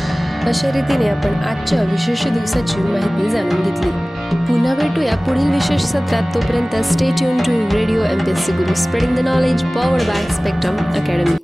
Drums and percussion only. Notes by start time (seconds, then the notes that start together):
0.09 floor tom
0.41 floor tom
0.90 floor tom
1.22 kick, floor tom
1.71 mid tom
2.20 floor tom
2.52 kick, floor tom
2.69 floor tom
3.02 floor tom
3.50 floor tom
3.82 kick, floor tom
4.31 mid tom
4.80 floor tom
5.11 kick, floor tom
5.28 floor tom
5.60 floor tom
6.10 floor tom
6.41 kick, floor tom
6.90 mid tom
7.39 floor tom
7.70 kick, floor tom
8.19 floor tom
8.35 snare, floor tom
8.68 floor tom
9.00 kick, floor tom
9.33 mid tom
9.82 floor tom
9.98 snare
10.13 snare
10.29 kick, floor tom, shaker
10.45 floor tom
10.62 shaker
10.78 floor tom
10.95 shaker
11.26 floor tom, shaker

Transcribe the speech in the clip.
अशा रीतीने आपण आजच्या विशेष दिवसाची माहिती जाणून घेतली. पुन्हा भेटूया पुढील विशेष सत्रात. तोपर्यंत stay tune to radio M P S C Guru spreading the knowledge powered by Spectrum Academy